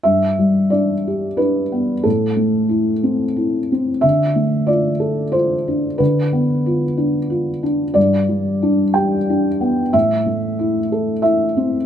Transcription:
\new Staff \with { instrumentName = "Felt piano" } { \time 3/4 \key g \mixolydian \tempo 4 = 91 << { e''4 d''4 b'4 | a'2~ a'8 r8 | e''4 d''4 c''4 | b'2~ b'8 r8 |
d''4. g''4. | e''2 e''4 | } \\ { g,8 g8 d'8 g'8 d'8 b8 | a,8 a8 e'8 c'8 e'8 c'8 | d8 a8 f'8 a'8 f'8 d'8 | d8 b8 f'8 d'8 f'8 d'8 |
g,8 g8 d'8 g'8 d'8 b8 | a,8 a8 e'8 a'8 e'8 c'8 | } >> }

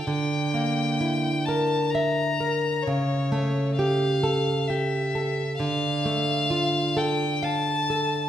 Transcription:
<<
  \new Staff \with { instrumentName = "Violin" } { \time 3/4 \key d \minor \tempo 4 = 66 g''4. a''8 bes''4 | cis''4 f''4 e''4 | f''4. g''8 a''4 | }
  \new Staff \with { instrumentName = "Nylon-string guitar" } { \time 3/4 \key d \minor d8 bes8 e'8 bes'8 e''8 bes'8 | cis8 a8 g'8 a'8 g'8 a'8 | d8 a8 f'8 a'8 f''8 a'8 | }
>>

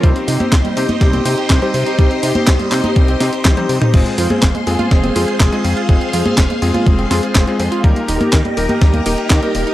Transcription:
<<
  \new Staff \with { instrumentName = "String machine" } { \time 4/4 \key c \phrygian \tempo 4 = 123 << { <c'' c'''>1~ | <c'' c'''>1~ | <c'' c'''>1~ | <c'' c'''>1 |
<bes' bes''>1 | } \\ { <g' ees''>1~ | <g' ees''>1 | <aes' f''>1~ | <aes' f''>1 |
<g' ees''>1 | } >> }
  \new Staff \with { instrumentName = "Electric grand piano" } { \time 4/4 \key c \phrygian <c' ees' g' c''>8. <c' ees' g' c''>16 r8 <c' ees' g' c''>4 <c' ees' g' c''>8. <c' ees' g' c''>8. | <c' ees' g' c''>8. <c' ees' g' c''>16 r8 <c' ees' g' c''>4 <c' ees' g' c''>8. <c' ees' g' c''>8. | <aes c' f' aes'>8. <aes c' f' aes'>16 r8 <aes c' f' aes'>4 <aes c' f' aes'>8. <aes c' f' aes'>8. | <aes c' f' aes'>8. <aes c' f' aes'>16 r8 <aes c' f' aes'>4 <aes c' f' aes'>8. <aes c' f' aes'>8. |
<bes ees' g' bes'>8. <bes ees' g' bes'>16 r8 <bes ees' g' bes'>4 <bes ees' g' bes'>8. <bes ees' g' bes'>8. | }
  \new Staff \with { instrumentName = "Synth arpeggio sound" } { \time 4/4 \key c \phrygian g16 c'16 ees'16 g'16 c''16 g16 c'16 ees'16 g16 c'16 ees'16 g'16 c''16 g16 c'16 ees'16 | g16 c'16 ees'16 g'16 c''16 g16 c'16 ees'16 g16 c'16 ees'16 g'16 c''16 g16 c'16 ees'16 | aes16 c'16 f'16 aes'16 c''16 aes16 c'16 f'16 aes16 c'16 f'16 aes'16 c''16 aes16 c'16 f'16 | aes16 c'16 f'16 aes'16 c''16 aes16 c'16 f'16 aes16 c'16 f'16 aes'16 c''16 aes16 c'16 f'16 |
g16 bes16 ees'16 g'16 bes'16 g16 bes16 ees'16 g16 bes16 ees'16 g'16 bes'16 g16 bes16 ees'16 | }
  \new Staff \with { instrumentName = "Analog synth bass" } { \clef bass \time 4/4 \key c \phrygian c,8 c8 c,8 c8 c,8 c8 c,8 c8 | c,8 c8 c,8 c8 c,8 c8 c,8 c8 | f,,8 f,8 f,,8 f,8 f,,8 f,8 f,,8 f,8 | f,,8 f,8 f,,8 f,8 f,,8 f,8 f,,8 f,8 |
ees,8 ees,,8 ees,8 ees,,8 ees,8 ees,,8 ees,8 ees,,8 | }
  \new DrumStaff \with { instrumentName = "Drums" } \drummode { \time 4/4 <hh bd>16 hh16 hho16 <cgho hh>16 <hc hh bd sn>16 <cgho hh>16 hho16 <cgho hh>16 <hh bd sn>16 <cgho hh>16 hho16 hh16 <hc hh bd sn>16 hh16 hho16 hh16 | <hh bd>16 hh16 hho16 <cgho hh>16 <hc hh bd sn>16 <cgho hh>16 <hc hho>16 <cgho hh>16 <hh bd>16 hh16 <hho sn>16 hh16 <hc hh bd sn tommh>16 <hh tommh>16 hho16 <hh toml>16 | <cymc hh bd>16 hh16 hho16 <cgho hh>16 <hc hh bd sn>16 <cgho hh>16 hho16 <cgho hh>16 <hh bd sn>16 <cgho hh>16 hho16 hh16 <hc hh bd sn>16 hh16 hho16 hh16 | <hh bd>16 hh16 hho16 <cgho hh>16 <hc hh bd sn>16 <cgho hh>16 hho16 <cgho hh>16 <hh bd>16 hh16 <hho sn>16 hh16 <hc hh bd sn>16 hh16 hho16 hh16 |
<hh bd>16 hh16 hho16 <cgho hh>16 <hc hh bd sn>16 <cgho hh>16 hho16 <cgho hh>16 <hh bd sn>16 <cgho hh>16 hho16 hh16 <hc hh bd sn>16 hh16 hho16 hh16 | }
>>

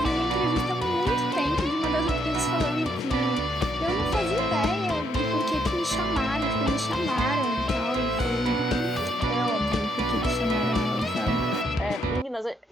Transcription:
<<
  \new Staff \with { instrumentName = "Lead electric guitar" } { \time 4/4 \key b \phrygian \tempo 4 = 118 d''4. b'8 b'8 c''8 d''4 | e''4. d''8 d''4 d''4 | e''4. c''8 c''4 d''4 | e''4 d''8 c''8 c''4 e''4 |
fis''4. d''8 d''4 d''4 | e''4 d''8 e''4. r4 | }
  \new Staff \with { instrumentName = "Synth bell" } { \time 4/4 \key b \phrygian fis''2 d''2~ | d''2.~ d''8 r8 | c''1~ | c''2. c''4 |
b'4 d''2. | b'4 b'2~ b'8 r8 | }
  \new Staff \with { instrumentName = "Clean electric guitar" } { \time 4/4 \key b \phrygian r8 <b d' fis' b'>8 r4 <b d' fis' b'>8 r4 <b d' fis' b'>8 | r8 <b d' fis' b'>8 r4 <b d' fis' b'>8 r4 <b d' fis' b'>8 | r8 <a c' e' c''>8 r4 <a c' e' c''>8 r4 <a c' e' c''>8 | r8 <a c' e' c''>8 r4 <a c' e' c''>8 r4 <a c' e' c''>8 |
r8 <b d' fis' b'>8 r4 <b d' fis' b'>8 r4 <b d' fis' b'>8 | r8 <b d' fis' b'>8 r4 <b d' fis' b'>8 r4 <b d' fis' b'>8 | }
  \new Staff \with { instrumentName = "Distorted electric guitar" } { \time 4/4 \key b \phrygian <b, fis b d' fis'>8 <b d' fis'>8 <b, fis b d' fis'>8 <b d' fis'>4 <b d' fis'>8 <fis b d' fis'>4 | <b, fis b d' fis'>8 <b d' fis'>8 <b, fis b d' fis'>8 <b d' fis'>4 <b d' fis'>8 <fis b d' fis'>4 | <a, e a c' e'>8 <a c' e'>8 <a, e a c' e'>8 <a c' e'>4 <a c' e'>8 <e a c' e'>4 | <a, e a c' e'>8 <a c' e'>8 <a, e a c' e'>8 <a c' e'>4 <a c' e'>8 <e a c' e'>4 |
<b, fis b d'>8 <fis b d'>8 <b, fis b d'>8 <fis b d'>4 <fis b d'>8 <b, fis b d'>4 | <b, fis b d'>8 <fis b d'>8 <b, fis b d'>8 <fis b d'>4 <fis b d'>8 <b, fis b d'>4 | }
  \new Staff \with { instrumentName = "Fingered electric bass" } { \clef bass \time 4/4 \key b \phrygian b,,8. b,8. fis,16 r16 b,8 r16 d,8 r16 b,,8 | b,,8. b,8. fis,16 r16 b,8 d,8 b,,8 a,,8 | a,,8. a,8. e,16 r16 a,8 r16 c,8 r16 a,,8 | a,,8. a,8. e,16 r16 a,8 r16 c,8 r16 a,,8 |
b,,8. b,8. fis,16 r16 b,8 r16 d,8 r16 b,,8 | b,,8. b,8. fis,16 r16 b,8 r16 d,8 r16 gis,,8 | }
  \new DrumStaff \with { instrumentName = "Drums" } \drummode { \time 4/4 <cymc bd>8 cymr8 <bd cymr sn>8 cymr8 <bd cymr>8 cymr8 <bd cymr sn>8 cymr8 | <bd cymr>8 cymr8 <bd cymr sn>8 cymr16 sn16 <bd cymr>8 cymr8 <bd cymr sn>8 sn16 tomfh16 | <cymc bd cymr>8 cymr8 <bd cymr sn>8 cymr8 <bd cymr>8 cymr8 <bd cymr sn>8 cymr8 | <bd cymr>8 cymr8 <bd cymr sn>8 cymr16 sn16 <bd cymr>8 cymr8 <bd cymr sn>8 cymr8 |
<cymc bd>8 cymr8 <bd cymr sn>8 cymr8 <bd cymr>8 cymr8 <bd cymr sn>8 cymr8 | <bd cymr>8 cymr8 <bd cymr sn>8 cymr16 sn16 <bd tommh>16 bd16 sn16 toml16 bd16 sn16 tomfh16 tomfh16 | }
>>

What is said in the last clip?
vi uma entrevista há muito tempo de uma das atrizes falando que eu não fazia ideia de por que, que me chamaram, tipo, me chamaram e tal. Foi. É óbvio por que, que chamaram ela, sabe? É, meninas,